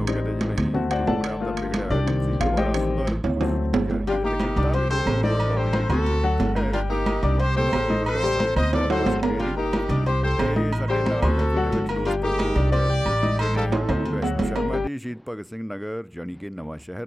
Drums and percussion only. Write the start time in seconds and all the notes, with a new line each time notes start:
0.07 high conga, high timbale
0.24 high conga
0.41 high conga, high timbale
0.58 high conga, low conga, high timbale
0.74 high conga, low conga
0.91 high conga, high timbale
1.07 high conga, low timbale
1.24 high timbale
1.41 high conga
1.57 high conga, high timbale
1.74 high conga, high timbale
1.91 high conga
2.07 high conga, high timbale
2.24 high conga
2.41 high conga, high timbale, low timbale
2.57 high conga, high timbale
2.74 high conga, high timbale
2.91 high conga
3.07 high conga, high timbale
3.24 high conga, low conga, high timbale
3.41 high conga, low conga, high timbale
3.57 high conga
3.73 high conga, low timbale
3.90 high conga, low timbale
4.07 high conga, low agogo
4.23 high conga
4.40 high conga, low agogo
4.56 high conga, low agogo
4.73 high conga, low agogo
4.90 high conga
5.07 high conga, low timbale, low agogo
5.23 high conga
5.40 high conga, low agogo
5.57 high conga
5.73 high conga, low agogo
5.90 high conga, low conga, low agogo
6.06 high conga, low agogo
6.23 high conga
6.40 high conga, low timbale, low agogo
6.56 high conga, low agogo
6.73 high conga, low agogo
6.90 high conga
7.06 high conga, low agogo
7.23 high conga, low agogo
7.40 high conga, low agogo
7.57 high conga
7.73 high conga, low timbale, low agogo
7.90 high conga
8.06 high conga, low agogo
8.23 high conga
8.40 high conga, low agogo
8.56 high conga, low conga, low agogo
8.73 high conga, low conga, high timbale, low agogo
8.90 high conga, high timbale
9.06 high conga, low timbale, low agogo
9.23 low timbale, low agogo
9.40 high conga, low agogo
9.57 high conga
9.73 high conga, low agogo
9.90 high conga, low agogo
10.06 high conga, low agogo
10.23 high conga
10.39 high conga, low timbale, low agogo
10.56 high conga
10.73 high conga, low agogo
10.90 high conga
11.06 high conga, low agogo
11.22 high conga, low conga, low agogo
11.39 high conga, low agogo
11.56 high conga
11.72 high conga, low agogo
11.89 low agogo
12.05 high conga, low agogo
12.23 high conga
12.39 high conga, low agogo
12.56 high conga, low agogo
12.73 high conga, low agogo
12.90 high conga
13.06 high conga, low agogo
13.23 high conga
13.39 high conga, low agogo
13.56 high conga
13.72 high conga, high timbale, low agogo
13.89 high conga, low conga, high timbale, low agogo
14.05 high conga, low conga, low agogo
14.22 high conga, low timbale
14.39 high conga, low timbale, low agogo
14.56 low timbale, low agogo
14.72 high conga